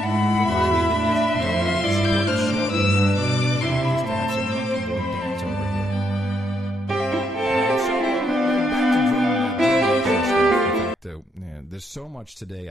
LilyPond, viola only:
\new Staff \with { instrumentName = "Viola" } { \time 3/4 \key a \dorian \tempo 4 = 133 e'4 fis'8 e'8 d'4 | \key c \major c'8 f'8 e'4 d'4 | e'8 d'4. e'4 | c'2 c'4 |
b4 b4. r8 | c'4 c'4 c'4 | b4 b4 b4 | c'4 b4 a4 | }